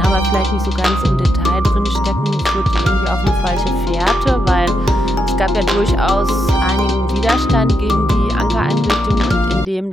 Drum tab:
HH |x-----x-----x-----x-x-x-x-----x-----x-----x-----|x-----x-----x-----x-x-x-x-----x-x-x-x-----x-----|x-----x-----x-----x-x-x-x-----x-----x-----x-----|x-----x-----x-----x-x-x-x-----x-----x-----x-----|
CP |------------------------x-----------------------|------------------------x--------x--------------|------------------------x-----------------------|------------------------x-----------------------|
BD |o-----------------------------o-----o-----------|o-----------------------------o-----o-----------|o-----------------------------o-----o-----------|o-----------------------------o-----------------|

HH |x-----x-----x-----x-x-x-x-----x-----x-----x-----|x-----x-----x-----x-x-x-x-----x-x-x-x-----x-----|
CP |------------------------x-----------------------|------------------------x--------x--------------|
BD |o-----------------------------o-----o-----------|o-----------------------------o-----o-----------|